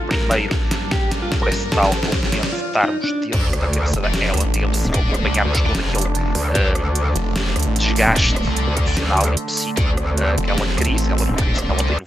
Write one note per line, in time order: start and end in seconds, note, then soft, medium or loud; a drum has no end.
0.00 2.49 A4 medium
0.00 riser medium
0.11 2.50 G2 medium
0.11 2.50 G3 medium
0.11 2.50 A#3 medium
0.11 2.50 D4 medium
0.11 0.38 A#4 loud
0.11 kick loud
0.11 snare medium
0.31 snare medium
0.31 closed hi-hat medium
0.51 kick loud
0.51 snare medium
0.71 snare medium
0.71 closed hi-hat medium
0.91 1.11 G4 medium
0.91 kick loud
0.91 snare medium
1.11 snare medium
1.11 closed hi-hat medium
1.22 1.35 F4 medium
1.32 kick loud
1.32 snare medium
1.42 1.62 A#4 medium
1.52 snare medium
1.52 closed hi-hat medium
1.72 1.99 A4 loud
1.72 kick medium
1.72 snare medium
1.83 snare medium
1.92 snare medium
1.92 closed hi-hat medium
2.03 snare medium
2.12 kick loud
2.12 snare medium
2.23 snare medium
2.32 snare loud
2.32 closed hi-hat medium
2.43 snare medium
2.52 2.72 F4 medium
2.83 2.96 D#4 medium
3.03 3.23 D4 loud
3.33 3.92 D2 medium
3.33 12.00 D3 medium
3.33 12.00 A3 medium
3.33 3.45 D4 medium
3.33 9.76 D4 medium
3.33 3.45 A4 medium
3.33 3.45 D5 medium
3.33 kick loud
3.33 closed hi-hat medium
3.33 crash loud
3.33 sub drop medium
3.53 cross-stick medium
3.53 closed hi-hat medium
3.73 closed hi-hat medium
3.93 4.32 F1 loud
3.93 closed hi-hat medium
4.04 4.15 D4 medium
4.04 4.15 A4 medium
4.04 4.15 D5 loud
4.14 snare loud
4.14 closed hi-hat medium
4.34 4.43 D2 medium
4.34 cross-stick soft
4.34 closed hi-hat soft
4.37 closed hi-hat medium
4.40 closed hi-hat medium
4.44 4.83 A1 medium
4.54 closed hi-hat medium
4.74 open hi-hat medium
4.85 5.23 D#1 loud
4.94 5.63 D4 medium
4.94 5.63 A4 medium
4.94 5.63 D5 medium
4.94 kick loud
4.94 closed hi-hat medium
5.14 cross-stick medium
5.14 closed hi-hat medium
5.25 5.43 C2 loud
5.34 closed hi-hat medium
5.45 5.64 D2 loud
5.55 kick medium
5.55 closed hi-hat medium
5.65 5.73 D2 loud
5.65 5.76 D4 medium
5.65 5.76 A4 medium
5.65 5.76 D5 loud
5.75 6.34 F1 loud
5.75 snare loud
5.75 closed hi-hat medium
5.95 closed hi-hat medium
5.98 closed hi-hat medium
6.01 closed hi-hat medium
6.06 cross-stick medium
6.15 closed hi-hat medium
6.35 6.54 D2 loud
6.35 open hi-hat medium
6.55 7.14 D2 loud
6.55 6.67 D4 medium
6.55 6.67 A4 medium
6.55 6.67 D5 medium
6.55 kick loud
6.55 closed hi-hat medium
6.75 cross-stick medium
6.75 closed hi-hat medium
6.95 closed hi-hat medium
7.16 7.54 F1 loud
7.16 closed hi-hat medium
7.36 snare loud
7.36 closed hi-hat medium
7.56 7.65 D2 medium
7.56 cross-stick medium
7.56 closed hi-hat medium
7.59 closed hi-hat medium
7.63 closed hi-hat medium
7.67 8.05 A1 loud
7.76 closed hi-hat medium
7.96 open hi-hat medium
8.07 8.45 D#1 loud
8.16 8.85 D4 medium
8.16 8.85 A4 medium
8.16 8.85 D5 medium
8.16 kick loud
8.16 closed hi-hat medium
8.36 cross-stick medium
8.36 closed hi-hat medium
8.47 8.66 C2 loud
8.57 closed hi-hat medium
8.67 8.86 D2 loud
8.77 kick medium
8.77 closed hi-hat medium
8.87 8.95 D2 loud
8.87 8.98 D4 medium
8.87 8.98 A4 medium
8.87 8.98 D5 loud
8.97 9.36 D2 loud
8.97 snare loud
8.97 closed hi-hat medium
9.17 closed hi-hat soft
9.21 closed hi-hat medium
9.24 cross-stick medium
9.24 closed hi-hat medium
9.37 closed hi-hat medium
9.57 open hi-hat medium
9.77 10.36 D2 loud
9.77 12.00 C4 medium
9.77 9.90 D4 medium
9.77 9.90 A4 medium
9.77 9.90 D5 medium
9.77 kick loud
9.77 closed hi-hat medium
9.97 cross-stick medium
9.97 closed hi-hat soft
10.17 closed hi-hat medium
10.38 10.76 F1 loud
10.38 closed hi-hat medium
10.48 10.60 D4 medium
10.48 10.60 A4 medium
10.48 10.60 D5 loud
10.58 snare loud
10.58 closed hi-hat medium
10.78 10.87 D2 loud
10.78 cross-stick medium
10.78 closed hi-hat soft
10.81 closed hi-hat medium
10.85 closed hi-hat medium
10.89 11.27 A1 loud
10.98 closed hi-hat medium
11.18 open hi-hat medium
11.29 11.68 D#1 loud
11.38 12.00 D4 medium
11.38 12.00 A4 medium
11.38 12.00 D5 medium
11.38 kick loud
11.38 closed hi-hat medium
11.58 cross-stick medium
11.58 closed hi-hat medium
11.69 11.88 C2 loud
11.79 closed hi-hat medium
11.89 12.00 D2 loud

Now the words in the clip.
primeiro, por essa tal componente de estarmos dentro da cabeça da Ellen, digamos assim, ou acompanharmos todo aquele uh, desgaste emocional e psíquico aquela crise, ela é uma crise que ela tem no